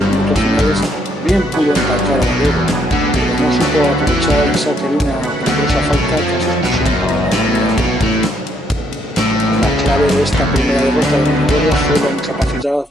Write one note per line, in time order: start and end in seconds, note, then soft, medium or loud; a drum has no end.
0.00 0.33 G1 medium
0.00 0.35 G2 loud
0.12 1.05 F#3 medium
0.12 1.05 G#3 medium
0.12 1.05 D4 medium
0.12 ride medium
0.36 0.57 A1 medium
0.36 0.58 A2 loud
0.36 kick medium
0.36 ride medium
0.59 0.81 G1 medium
0.59 0.82 G2 loud
0.59 kick loud
0.59 ride medium
0.82 snare loud
0.82 ride medium
1.05 1.27 F#3 soft
1.05 1.27 G#3 soft
1.05 1.27 D4 medium
1.05 ride medium
1.25 1.28 A#4 medium
1.25 kick loud
1.25 ride loud
1.30 1.51 F#4 medium
1.30 1.52 B4 medium
1.52 2.68 F#3 medium
1.52 1.98 D4 medium
1.52 1.74 F#4 medium
1.52 3.11 G#4 soft
1.52 1.75 B4 medium
1.52 ride medium
1.75 2.19 G1 medium
1.75 2.21 G2 loud
1.75 1.97 F#4 medium
1.75 1.98 B4 medium
1.75 snare loud
1.75 ride medium
1.99 2.20 D4 medium
1.99 2.21 F#4 medium
1.99 ride medium
2.22 2.43 B1 medium
2.22 2.45 B2 medium
2.22 2.43 D4 medium
2.22 2.44 F#4 medium
2.22 kick loud
2.22 ride medium
2.45 2.66 E1 medium
2.45 2.68 E2 loud
2.45 2.67 D4 medium
2.45 2.68 F#4 medium
2.45 kick medium
2.45 ride medium
2.68 2.90 E1 medium
2.68 2.87 E2 medium
2.68 2.90 F#3 soft
2.68 2.90 G#3 soft
2.68 2.90 B3 medium
2.68 2.90 D4 medium
2.68 snare loud
2.68 ride medium
2.91 3.13 D2 medium
2.91 3.14 D3 loud
2.91 3.14 B3 medium
2.91 3.15 D4 medium
2.91 kick medium
2.91 ride medium
3.14 3.58 B1 medium
3.14 3.61 B2 loud
3.14 3.37 A3 medium
3.14 3.38 D4 medium
3.14 kick loud
3.14 ride medium
3.38 5.20 F#3 medium
3.38 5.00 A3 soft
3.38 5.01 C#4 medium
3.38 4.74 F#4 medium
3.38 4.74 B4 medium
3.38 ride medium
3.60 4.04 D2 loud
3.60 4.07 D3 loud
3.60 snare loud
3.60 ride medium
3.84 ride medium
4.07 4.29 E2 medium
4.07 4.30 E3 loud
4.07 kick loud
4.07 ride medium
4.30 4.52 D2 medium
4.30 4.53 D3 loud
4.30 kick loud
4.30 ride medium
4.54 snare loud
4.54 ride medium
4.77 ride medium
5.00 5.90 D#3 medium
5.00 5.92 A3 medium
5.00 5.91 C#4 medium
5.00 kick loud
5.00 ride medium
5.20 5.45 F#4 medium
5.20 5.23 A#4 medium
5.20 ride medium
5.24 5.46 B4 medium
5.46 5.68 D2 medium
5.46 5.68 D3 loud
5.46 5.69 F#4 medium
5.46 5.70 B4 medium
5.46 snare loud
5.46 ride loud
5.69 5.91 D2 loud
5.69 5.92 D3 loud
5.69 5.92 F#4 medium
5.69 5.93 B4 medium
5.69 kick loud
5.69 ride medium
5.92 6.14 B1 medium
5.92 6.16 B2 loud
5.92 6.13 D#3 soft
5.92 6.14 A3 soft
5.92 6.14 C#4 medium
5.92 6.15 A4 medium
5.92 6.16 C#5 medium
5.92 kick loud
5.92 ride medium
6.17 6.60 F2 medium
6.17 6.62 F3 loud
6.17 6.38 A4 medium
6.17 6.39 C#5 medium
6.17 ride medium
6.40 6.61 A4 medium
6.40 6.63 C#5 medium
6.40 snare medium
6.63 6.85 B1 loud
6.63 6.85 B2 loud
6.63 6.84 B4 medium
6.63 6.85 D#5 medium
6.63 snare medium
6.74 floor tom medium
6.86 7.29 F#1 medium
6.86 7.32 F#2 loud
6.86 7.07 A#4 medium
6.86 7.08 D#5 medium
6.86 kick loud
6.86 ride medium
7.07 7.74 E3 medium
7.07 7.75 G#3 soft
7.07 7.75 A#4 medium
7.07 7.32 D#5 medium
7.07 ride medium
7.31 7.75 A1 loud
7.31 7.78 A2 loud
7.31 8.21 C#5 medium
7.31 snare loud
7.31 ride medium
7.55 ride medium
7.68 snare soft
7.78 8.00 B1 medium
7.78 8.01 B2 loud
7.78 7.99 E3 soft
7.78 7.99 G#3 soft
7.78 8.00 A#3 soft
7.78 kick loud
7.78 ride medium
8.01 8.23 A1 medium
8.01 8.24 A2 loud
8.01 kick loud
8.01 ride medium
8.23 snare loud
8.23 ride medium
8.47 ride medium
8.70 kick loud
8.70 ride medium
8.92 ride medium
9.16 9.60 A1 medium
9.16 9.63 A2 medium
9.16 snare loud
9.16 ride medium
9.40 9.71 E3 medium
9.40 9.71 G#3 medium
9.40 9.72 A#3 medium
9.40 ride medium
9.52 snare soft
9.61 9.85 C#2 medium
9.61 9.86 C#3 loud
9.61 9.85 E4 medium
9.61 9.64 G4 medium
9.61 9.85 G#4 medium
9.61 kick loud
9.61 ride loud
9.86 10.08 F#1 medium
9.86 10.10 F#2 loud
9.86 10.08 E4 medium
9.86 10.09 G#4 medium
9.86 kick loud
9.86 ride medium
10.09 10.32 F#1 medium
10.09 10.29 F#2 medium
10.09 10.32 E4 medium
10.09 10.33 G#4 medium
10.09 snare loud
10.09 ride medium
10.33 10.55 E1 loud
10.33 10.56 E2 loud
10.33 10.55 A4 medium
10.33 10.56 C#5 medium
10.33 kick loud
10.33 ride medium
10.56 10.99 B1 loud
10.56 11.04 B2 loud
10.56 10.78 A4 medium
10.56 10.79 C#5 loud
10.56 kick loud
10.56 ride medium
10.79 11.01 A4 medium
10.79 11.03 C#5 medium
10.79 ride medium
11.02 11.46 D2 medium
11.02 11.49 D3 loud
11.02 11.25 B4 medium
11.02 11.26 D#5 medium
11.02 snare loud
11.02 ride medium
11.25 12.17 D#3 medium
11.25 12.17 A3 medium
11.25 12.17 C#4 medium
11.25 11.48 B4 medium
11.25 11.49 D#5 medium
11.25 ride medium
11.49 11.71 E2 medium
11.49 11.72 E3 loud
11.49 11.71 B4 medium
11.49 11.73 D#5 medium
11.49 kick loud
11.49 ride medium
11.71 11.94 D2 medium
11.71 11.95 D3 loud
11.71 12.61 F#4 medium
11.71 12.62 B4 loud
11.71 kick loud
11.71 ride medium
11.95 snare loud
11.95 ride medium
12.18 12.39 D#3 medium
12.18 12.39 A3 soft
12.18 12.39 C#4 medium
12.18 ride medium
12.42 12.62 D#3 medium
12.42 12.62 A3 medium
12.42 12.62 C#4 medium
12.42 kick loud
12.42 ride medium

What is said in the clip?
los minutos finales, bien pudo empatar Valero, pero no supo aprovechar el saque de una peligrosa falta tras expulsión por doble manía de Muñoz. La clave de esta primera derrota del Miniglorias fue la incapacidad